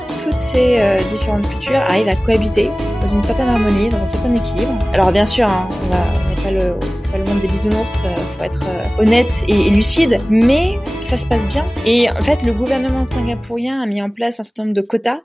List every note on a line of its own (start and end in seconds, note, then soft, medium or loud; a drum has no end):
0.00 0.24 E3 medium
0.00 0.12 D#4 medium
0.00 0.29 B4 medium
0.00 0.29 B5 medium
0.09 0.21 E3 medium
0.09 0.21 B3 medium
0.09 0.22 E4 medium
0.09 0.55 E4 medium
0.09 0.22 G#4 medium
0.09 0.21 G#4 loud
0.09 0.23 B4 medium
0.09 0.23 E5 medium
0.09 snare loud
0.09 closed hi-hat medium
0.32 0.70 A1 loud
0.32 0.68 E3 medium
0.32 0.68 C#4 medium
0.32 0.68 A4 medium
0.32 1.42 C#5 medium
0.32 1.42 C#6 medium
0.32 kick medium
0.32 closed hi-hat medium
0.54 1.36 C#4 medium
0.54 kick loud
0.54 snare loud
0.54 closed hi-hat loud
0.76 0.96 G#1 medium
0.76 0.88 E3 loud
0.76 0.88 C#4 medium
0.76 0.88 A4 loud
0.76 closed hi-hat medium
0.98 1.33 A1 medium
0.98 1.10 E3 medium
0.98 1.11 C#4 medium
0.98 1.11 E4 medium
0.98 1.12 A4 medium
0.98 1.11 B4 medium
0.98 1.12 C#5 medium
0.98 1.12 E5 medium
0.98 snare loud
0.98 closed hi-hat medium
1.21 1.33 E3 medium
1.21 1.33 C#4 medium
1.21 1.33 A4 loud
1.21 kick medium
1.21 closed hi-hat medium
1.33 1.61 B1 medium
1.43 1.55 E3 medium
1.43 1.55 C#4 medium
1.43 1.56 A4 loud
1.43 2.32 A4 medium
1.43 2.32 A5 medium
1.43 kick loud
1.43 snare loud
1.43 closed hi-hat medium
1.56 closed hi-hat medium
1.66 2.04 A1 medium
1.66 1.78 E3 medium
1.66 1.78 C#4 medium
1.66 2.08 C#4 loud
1.66 1.78 A4 medium
1.66 closed hi-hat medium
1.89 2.00 E3 medium
1.89 2.00 C#4 medium
1.89 2.01 E4 medium
1.89 2.02 A4 medium
1.89 2.01 A4 loud
1.89 2.02 C#5 loud
1.89 2.02 E5 medium
1.89 snare loud
1.89 closed hi-hat medium
2.11 2.30 F#1 medium
2.11 2.23 E3 medium
2.11 2.23 C#4 medium
2.11 2.23 A4 medium
2.11 kick medium
2.11 closed hi-hat medium
2.34 2.53 E1 medium
2.34 2.45 E3 loud
2.34 2.46 B3 medium
2.34 2.55 E4 medium
2.34 2.46 G#4 loud
2.34 4.10 B4 medium
2.34 4.10 B5 loud
2.34 kick loud
2.34 snare loud
2.34 closed hi-hat loud
2.56 2.75 F#1 medium
2.56 2.67 E3 loud
2.56 2.68 B3 medium
2.56 2.68 G#4 loud
2.56 closed hi-hat medium
2.64 2.78 E4 medium
2.78 3.12 G#1 loud
2.78 2.90 E3 medium
2.78 2.90 B3 medium
2.78 2.91 E4 medium
2.78 2.96 E4 medium
2.78 2.90 G#4 medium
2.78 2.92 G#4 medium
2.78 2.92 B4 medium
2.78 2.92 E5 medium
2.78 snare medium
2.78 closed hi-hat medium
2.94 3.11 F#4 medium
3.01 3.12 E3 medium
3.01 3.13 B3 medium
3.01 3.13 G#4 medium
3.01 kick loud
3.01 closed hi-hat medium
3.10 3.41 F#1 medium
3.10 3.26 D4 medium
3.23 3.35 E3 medium
3.23 3.35 B3 medium
3.23 3.42 E4 medium
3.23 3.35 G#4 medium
3.23 kick loud
3.23 snare loud
3.23 closed hi-hat loud
3.40 3.54 F#4 loud
3.46 3.84 E1 medium
3.46 3.57 E3 medium
3.46 3.57 B3 medium
3.46 3.58 G#4 medium
3.46 closed hi-hat medium
3.55 3.82 G#4 loud
3.68 3.80 E3 medium
3.68 3.80 B3 medium
3.68 3.81 E4 medium
3.68 3.80 F#4 medium
3.68 3.81 G#4 medium
3.68 3.81 B4 loud
3.68 3.81 E5 loud
3.68 snare loud
3.68 closed hi-hat medium
3.91 4.10 F#1 medium
3.91 4.03 E3 medium
3.91 4.02 B3 medium
3.91 5.45 E4 loud
3.91 4.03 G#4 medium
3.91 kick loud
3.91 closed hi-hat medium
4.13 4.32 E1 medium
4.13 4.25 E3 loud
4.13 4.25 B3 medium
4.13 5.89 G#4 medium
4.13 4.25 G#4 loud
4.13 5.89 G#5 medium
4.13 kick loud
4.13 snare loud
4.13 closed hi-hat loud
4.35 4.58 F#1 medium
4.35 4.47 E3 medium
4.35 4.47 B3 medium
4.35 4.47 G#4 loud
4.35 closed hi-hat medium
4.57 4.86 G#1 medium
4.57 4.69 E3 medium
4.57 4.70 B3 medium
4.57 4.70 E4 medium
4.57 4.71 G#4 medium
4.57 4.69 B4 medium
4.57 4.71 B4 medium
4.57 4.71 E5 medium
4.57 snare loud
4.57 closed hi-hat medium
4.80 4.92 E3 medium
4.80 4.90 E3 medium
4.80 4.90 B3 medium
4.80 4.92 B3 medium
4.80 4.90 G#4 medium
4.80 4.92 G#4 loud
4.80 kick medium
4.80 closed hi-hat medium
4.91 5.01 F#1 medium
5.02 5.22 E1 medium
5.02 5.12 E3 medium
5.02 5.14 E3 medium
5.02 5.12 B3 medium
5.02 5.14 B3 medium
5.02 5.12 G#4 medium
5.02 5.14 G#4 loud
5.02 kick loud
5.02 snare loud
5.02 closed hi-hat medium
5.15 closed hi-hat medium
5.24 5.36 E3 medium
5.24 5.34 E3 medium
5.24 5.34 B3 medium
5.24 5.36 B3 medium
5.24 5.36 G#4 loud
5.24 5.35 G#4 medium
5.24 muted upright bass stroke soft
5.24 closed hi-hat medium
5.36 5.46 A1 medium
5.45 5.57 G#1 medium
5.45 5.89 E3 medium
5.45 5.59 E3 loud
5.45 5.89 B3 medium
5.45 5.59 B3 medium
5.45 5.59 C#4 loud
5.45 5.60 E4 medium
5.45 5.89 G#4 loud
5.45 5.60 G#4 medium
5.45 5.60 B4 medium
5.45 5.61 E5 medium
5.45 snare medium
5.70 5.79 F#1 medium
5.70 5.82 E3 medium
5.70 5.82 B3 medium
5.70 5.82 D4 loud
5.70 snare medium
5.81 5.91 E1 medium
5.81 snare medium
5.91 6.15 E1 loud
5.91 6.24 E3 medium
5.91 6.04 E3 loud
5.91 6.24 B3 medium
5.91 6.04 B3 loud
5.91 6.56 E4 loud
5.91 6.24 G#4 medium
5.91 6.04 G#4 loud
5.91 6.55 E5 loud
5.91 kick loud
5.91 snare loud
5.91 closed hi-hat loud
6.15 6.37 F#1 medium
6.15 6.26 E3 medium
6.15 6.26 B3 medium
6.15 6.27 C#4 loud
6.15 kick loud
6.15 closed hi-hat medium
6.26 snare soft
6.36 6.65 G#1 medium
6.36 6.49 E3 medium
6.36 6.49 B3 medium
6.36 6.50 E4 medium
6.36 6.50 G#4 medium
6.36 6.49 G#4 loud
6.36 6.50 B4 medium
6.36 6.50 E5 medium
6.36 snare medium
6.36 closed hi-hat medium
6.59 6.71 E3 medium
6.59 6.71 B3 medium
6.59 6.71 G#4 loud
6.59 closed hi-hat medium
6.70 6.99 F#1 medium
6.81 6.93 E3 loud
6.81 6.94 B3 loud
6.81 6.94 G#4 loud
6.81 snare loud
6.81 closed hi-hat medium
7.03 7.42 E1 medium
7.03 7.16 E3 medium
7.03 7.16 B3 medium
7.03 7.22 D4 medium
7.03 7.16 G#4 medium
7.03 7.22 D5 medium
7.03 kick medium
7.03 closed hi-hat medium
7.25 7.38 E3 medium
7.25 7.39 B3 medium
7.25 7.58 E4 loud
7.25 7.39 E4 medium
7.25 7.40 G#4 loud
7.25 7.39 G#4 medium
7.25 7.40 B4 medium
7.25 7.58 E5 loud
7.25 7.40 E5 loud
7.25 snare loud
7.25 closed hi-hat medium
7.48 7.87 A1 medium
7.48 7.85 E3 medium
7.48 7.85 C#4 medium
7.48 7.85 A4 medium
7.48 kick medium
7.48 closed hi-hat medium
7.71 8.04 E3 medium
7.71 8.04 C#4 medium
7.71 8.35 E4 loud
7.71 8.04 A4 medium
7.71 8.35 E5 loud
7.71 kick loud
7.71 snare loud
7.71 closed hi-hat medium
7.93 8.13 A1 medium
7.93 8.05 E3 medium
7.93 8.06 C#4 medium
7.93 8.06 G#4 loud
7.93 kick loud
7.93 closed hi-hat medium
8.05 snare soft
8.05 closed hi-hat soft
8.16 8.45 B1 medium
8.16 8.28 E3 medium
8.16 8.29 C#4 medium
8.16 8.29 E4 medium
8.16 8.30 A4 medium
8.16 8.29 A4 medium
8.16 8.30 C#5 medium
8.16 8.30 E5 medium
8.16 snare loud
8.16 closed hi-hat medium
8.38 8.51 E3 medium
8.38 8.51 C#4 medium
8.38 8.51 A4 loud
8.38 closed hi-hat medium
8.50 8.60 C#2 medium
8.60 8.80 A2 loud
8.60 8.73 E3 loud
8.60 8.73 C#4 loud
8.60 9.04 F#4 medium
8.60 8.73 A4 loud
8.60 9.04 F#5 loud
8.60 snare loud
8.60 closed hi-hat medium
8.84 9.22 E2 medium
8.84 8.96 E3 medium
8.84 8.96 C#4 medium
8.84 8.96 A4 medium
8.84 kick medium
8.84 closed hi-hat medium
9.06 9.18 E3 medium
9.06 9.18 C#4 medium
9.06 9.19 E4 loud
9.06 9.38 E4 loud
9.06 9.18 A4 medium
9.06 9.19 A4 medium
9.06 9.20 C#5 medium
9.06 9.38 E5 loud
9.06 9.20 E5 loud
9.06 snare loud
9.06 closed hi-hat medium
9.18 closed hi-hat medium
9.29 9.48 F#1 medium
9.29 9.41 E3 medium
9.29 9.41 C#4 medium
9.29 9.41 A4 medium
9.29 kick medium
9.29 closed hi-hat medium
9.51 9.71 E1 loud
9.51 9.63 E3 loud
9.51 9.83 E3 medium
9.51 9.84 B3 medium
9.51 9.63 B3 loud
9.51 10.16 E4 loud
9.51 9.84 G#4 loud
9.51 9.63 G#4 loud
9.51 10.15 E5 loud
9.51 kick loud
9.51 snare loud
9.51 closed hi-hat medium
9.74 9.93 F#1 medium
9.74 9.86 E3 medium
9.74 9.86 B3 medium
9.74 9.86 G#4 loud
9.74 kick loud
9.74 closed hi-hat medium
9.85 snare soft
9.85 closed hi-hat soft
9.96 10.25 G#1 medium
9.96 10.08 E3 medium
9.96 10.08 B3 medium
9.96 10.09 E4 medium
9.96 10.09 G#4 medium
9.96 10.10 B4 medium
9.96 10.10 E5 medium
9.96 snare loud
9.96 closed hi-hat medium
10.19 10.31 E3 medium
10.19 10.31 B3 medium
10.19 10.31 G#4 loud
10.19 closed hi-hat medium
10.29 10.39 F#1 medium
10.41 10.70 E1 medium
10.41 10.53 E3 loud
10.41 10.54 B3 loud
10.41 10.54 E4 loud
10.41 snare loud
10.41 closed hi-hat medium
10.63 10.76 E3 medium
10.63 10.76 B3 medium
10.63 10.82 D4 medium
10.63 10.76 G#4 medium
10.63 10.82 D5 loud
10.63 kick medium
10.63 closed hi-hat medium
10.75 11.04 G#1 medium
10.86 10.98 E3 medium
10.86 10.98 B3 medium
10.86 10.99 E4 medium
10.86 11.19 E4 loud
10.86 10.99 G#4 medium
10.86 10.98 G#4 medium
10.86 11.00 B4 medium
10.86 11.18 E5 loud
10.86 11.00 E5 loud
10.86 snare medium
10.86 closed hi-hat medium
11.08 11.28 C#2 medium
11.08 11.20 E3 medium
11.08 11.20 B3 medium
11.08 11.21 G#4 medium
11.08 kick medium
11.08 closed hi-hat medium
11.30 11.50 D2 medium
11.30 11.63 F#3 medium
11.30 11.43 F#3 loud
11.30 11.63 D4 medium
11.30 11.43 D4 loud
11.30 11.95 E4 medium
11.30 11.63 A4 loud
11.30 11.43 A4 loud
11.30 11.95 E5 loud
11.30 kick loud
11.30 snare loud
11.30 closed hi-hat medium
11.53 11.73 E2 medium
11.53 11.65 F#3 medium
11.53 11.66 D4 medium
11.53 11.66 A4 medium
11.53 kick medium
11.53 closed hi-hat medium
11.65 snare soft
11.75 12.05 F#2 medium
11.75 11.88 F#3 medium
11.75 11.89 D4 medium
11.75 11.88 D4 medium
11.75 11.89 F#4 medium
11.75 11.88 A4 medium
11.75 11.89 A4 medium
11.75 11.90 D5 medium
11.75 snare loud
11.75 closed hi-hat medium
11.97 12.10 F#3 medium
11.97 12.10 D4 medium
11.97 12.10 A4 medium
11.97 closed hi-hat medium
12.10 12.44 E2 medium
12.19 12.32 F#3 loud
12.19 12.32 D4 medium
12.19 12.64 F#4 medium
12.19 12.32 A4 loud
12.19 12.65 F#5 medium
12.19 kick medium
12.19 snare loud
12.19 closed hi-hat medium
12.43 12.82 D2 medium
12.43 12.55 F#3 medium
12.43 12.55 D4 medium
12.43 12.56 A4 medium
12.43 kick medium
12.43 closed hi-hat medium
12.66 12.78 F#3 medium
12.66 12.79 D4 medium
12.66 12.78 D4 medium
12.66 12.98 D4 medium
12.66 12.79 F#4 medium
12.66 12.78 G#4 medium
12.66 12.79 A4 medium
12.66 12.98 D5 loud
12.66 12.80 D5 medium
12.66 snare loud
12.66 closed hi-hat medium
12.78 closed hi-hat medium
12.88 13.08 D2 medium
12.88 13.00 F#3 medium
12.88 13.01 D4 medium
12.88 13.01 A4 medium
12.88 kick medium
12.88 closed hi-hat medium
13.11 13.32 E1 medium
13.11 13.28 E3 medium
13.11 13.32 G#3 medium
13.11 13.28 B3 medium
13.11 13.32 E4 medium
13.11 13.25 E4 medium
13.11 13.33 E4 medium
13.11 13.25 G#4 medium
13.11 13.28 G#4 medium
13.11 13.32 B4 medium
13.11 13.33 B4 medium
13.11 13.25 B4 medium
13.11 13.26 E5 medium
13.11 13.33 G#5 medium
13.11 kick loud
13.11 floor tom medium